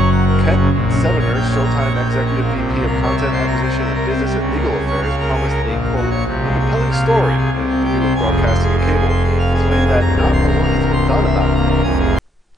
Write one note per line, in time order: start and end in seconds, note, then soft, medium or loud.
0.00 0.68 F#1 medium
0.00 0.68 F#2 medium
0.12 0.25 F#5 medium
0.27 0.40 A#4 medium
0.42 0.55 C#4 medium
0.57 0.70 C#3 medium
0.73 2.52 A#1 medium
0.73 2.52 A#2 loud
0.88 1.01 C#4 medium
1.04 1.17 A#4 medium
1.19 1.32 C#5 medium
1.34 1.47 G5 medium
1.49 1.62 C#5 medium
1.64 1.77 A#5 loud
1.79 1.92 C#5 medium
1.94 2.08 G5 medium
2.10 2.23 A#4 medium
2.26 2.39 C#4 medium
2.41 2.53 A#3 medium
2.55 4.35 C2 loud
2.55 4.35 C3 medium
2.71 2.84 C4 medium
2.86 3.00 A#4 medium
3.02 3.15 C#5 medium
3.17 3.30 E5 medium
3.32 3.46 C5 medium
3.48 3.61 A#5 loud
3.63 3.76 C5 medium
3.79 3.92 E5 medium
3.94 4.07 A#4 medium
4.08 4.22 C4 medium
4.24 4.37 G3 medium
4.39 5.59 C#2 loud
4.39 5.59 C#3 medium
4.55 4.69 A#3 medium
4.71 4.84 G#4 medium
4.87 5.00 C#5 medium
5.02 5.15 F5 medium
5.19 5.32 A#4 medium
5.33 5.47 G#5 medium
5.49 5.62 A#4 medium
5.64 6.25 A#1 medium
5.64 6.25 A#2 medium
5.80 5.94 A#3 medium
5.95 6.09 F#4 medium
6.10 6.24 C#5 medium
6.27 7.49 C2 medium
6.27 7.49 C3 medium
6.43 6.57 G#3 medium
6.60 6.73 G#4 medium
6.74 6.88 C5 medium
6.91 7.04 F5 medium
7.05 7.19 G#4 medium
7.22 7.35 G#5 medium
7.37 7.50 G#4 medium
7.53 8.13 C2 medium
7.53 8.13 C3 medium
7.68 7.82 C4 medium
7.84 7.98 G4 medium
8.00 8.13 C5 medium
8.16 9.98 F1 medium
8.16 9.98 F2 medium
8.16 8.29 G#5 medium
8.31 8.45 G#4 medium
8.46 8.60 C6 medium
8.63 8.76 G#4 medium
8.78 8.92 C4 medium
8.78 8.92 G#5 medium
8.92 9.07 G#4 medium
9.09 9.23 C6 medium
9.24 9.38 G#4 medium
9.39 9.53 F5 medium
9.54 9.69 G#4 medium
9.70 9.84 C4 medium
9.70 9.84 G#5 medium
9.85 9.99 G#4 medium
10.00 11.81 C1 medium
10.00 11.81 C2 medium
10.00 10.15 A#5 medium
10.17 10.30 A#4 medium
10.32 10.46 C6 medium
10.48 10.61 A#4 medium
10.63 10.77 A#3 medium
10.63 10.76 A#5 medium
10.78 10.92 A#4 medium
10.93 11.07 C6 medium
11.08 11.22 A#4 medium
11.24 11.38 E5 medium
11.39 11.53 A#4 medium
11.54 11.68 A#3 medium
11.54 11.68 A#5 medium
11.69 11.83 A#4 medium
11.83 12.19 F1 medium
11.83 12.19 F2 medium
11.83 11.98 G#5 medium
12.00 12.14 G#4 medium
12.15 12.19 C6 medium